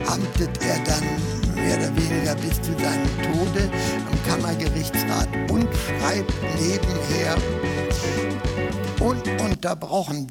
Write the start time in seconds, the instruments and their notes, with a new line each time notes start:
Already playing: string section D3 A3 B3
0.08 fingered electric bass B2, muted clean electric guitar stroke, closed hi-hat, high conga, low conga
0.21 muted clean electric guitar stroke, snare, closed hi-hat
0.34 fingered electric bass B1, muted clean electric guitar stroke, kick, closed hi-hat
0.48 muted clean electric guitar stroke
0.61 fingered electric bass B2, clean electric guitar D4 F#4 A4, closed hi-hat, high conga
0.75 clean electric guitar D4 F#4 A4, closed hi-hat
0.89 fingered electric bass B1, muted clean electric guitar stroke, kick, snare, muted conga
1.02 clean electric guitar D4 F#4 A4, closed hi-hat, muted conga, high conga
1.16 fingered electric bass G#1, muted clean electric guitar stroke, open hi-hat, low conga
1.29 muted clean electric guitar stroke, closed hi-hat
1.43 fingered electric bass A1, string section F#3 C#4, muted clean electric guitar stroke, kick, closed hi-hat, muted conga, low conga
1.56 fingered electric bass A1, clean electric guitar C#4 F#4 A4, closed hi-hat, muted conga
1.69 fingered electric bass A2, clean electric guitar C#4 F#4 A4, closed hi-hat, high conga
1.83 muted clean electric guitar stroke, closed hi-hat
1.97 fingered electric bass A1, muted clean electric guitar stroke, kick, snare, muted conga
2.10 clean electric guitar C#4 F#4 B4, high conga
2.22 fingered electric bass A2, muted clean electric guitar stroke, closed hi-hat, high conga, low conga
2.38 muted clean electric guitar stroke, snare, closed hi-hat
2.50 fingered electric bass A1, muted clean electric guitar stroke, kick, closed hi-hat, muted conga
2.63 muted clean electric guitar stroke, closed hi-hat, muted conga
2.77 fingered electric bass A2, clean electric guitar C#4 F#4 A4, closed hi-hat, high conga
2.92 clean electric guitar C#4 F#4 A4, closed hi-hat
3.04 fingered electric bass A1, kick, snare, muted conga
3.18 clean electric guitar C#4 F#4 A4, closed hi-hat, muted conga, high conga
3.32 fingered electric bass G#1, muted clean electric guitar stroke, open hi-hat, low conga
3.46 muted clean electric guitar stroke, closed hi-hat
3.59 fingered electric bass A1, muted clean electric guitar stroke, kick, closed hi-hat, muted conga, low conga
3.72 fingered electric bass A1, clean electric guitar C#4 F#4 A4, closed hi-hat
3.85 fingered electric bass A2, clean electric guitar C#4 F#4 A4, closed hi-hat, high conga
3.99 muted clean electric guitar stroke, closed hi-hat
4.12 fingered electric bass A1, muted clean electric guitar stroke, kick, snare, muted conga
4.26 clean electric guitar C#4 F#4 B4, high conga
4.39 fingered electric bass A2, muted clean electric guitar stroke, closed hi-hat, high conga, low conga
4.52 muted clean electric guitar stroke, closed hi-hat
4.66 fingered electric bass A1, muted clean electric guitar stroke, kick, closed hi-hat, muted conga
4.80 muted clean electric guitar stroke, closed hi-hat, muted conga
4.93 fingered electric bass A2, clean electric guitar C#4 F#4 A4, closed hi-hat, high conga
5.06 clean electric guitar C#4 F#4 A4, closed hi-hat
5.20 fingered electric bass A1, muted clean electric guitar stroke, kick, high tom
5.33 clean electric guitar C#4 F#4 A4, high conga
5.46 fingered electric bass G1, string section G3 D4 F#4 A4 B4, muted clean electric guitar stroke, mid tom, low conga
5.61 muted clean electric guitar stroke, floor tom
5.74 muted clean electric guitar stroke, kick, closed hi-hat, muted conga, low conga
5.88 fingered electric bass G1, clean electric guitar D4 F#4 B4, closed hi-hat
6.01 fingered electric bass G2, clean electric guitar D4 F#4 B4, closed hi-hat, high conga
6.14 muted clean electric guitar stroke, closed hi-hat
6.29 fingered electric bass G1, muted clean electric guitar stroke, kick, snare, muted conga
6.42 clean electric guitar D4 F#4 C#5, muted conga, high conga
6.54 fingered electric bass G2, muted clean electric guitar stroke, closed hi-hat, high conga, low conga
6.69 muted clean electric guitar stroke, snare, closed hi-hat
6.83 fingered electric bass G1, muted clean electric guitar stroke, kick, closed hi-hat
6.96 muted clean electric guitar stroke, closed hi-hat, muted conga
7.09 fingered electric bass G2, clean electric guitar D4 F#4 B4, closed hi-hat, high conga
7.24 clean electric guitar D4 F#4 B4, closed hi-hat
7.37 fingered electric bass E2, muted clean electric guitar stroke, kick, snare
7.50 muted clean electric guitar stroke, closed hi-hat, muted conga, high conga
7.63 fingered electric bass F#1, clean electric guitar D4 F#4 B4, open hi-hat, low conga
7.77 clean electric guitar D4 F#4 B4, closed hi-hat
7.90 fingered electric bass G1, muted clean electric guitar stroke, kick, closed hi-hat, muted conga, low conga
8.03 fingered electric bass G1, clean electric guitar D4 F#4 B4, closed hi-hat, muted conga
8.16 fingered electric bass G2, clean electric guitar D4 F#4 B4, closed hi-hat, high conga
8.30 muted clean electric guitar stroke, closed hi-hat
8.44 fingered electric bass G1, muted clean electric guitar stroke, kick, snare, muted conga
8.57 clean electric guitar D4 F#4 C#5, high conga
8.70 fingered electric bass G2, muted clean electric guitar stroke, closed hi-hat, high conga, low conga
8.84 muted clean electric guitar stroke, snare, closed hi-hat
8.97 fingered electric bass G1, muted clean electric guitar stroke, kick, closed hi-hat
9.11 muted clean electric guitar stroke, muted conga
9.25 fingered electric bass G2, clean electric guitar D4 F#4 B4, closed hi-hat, high conga
9.39 clean electric guitar D4 F#4 B4, closed hi-hat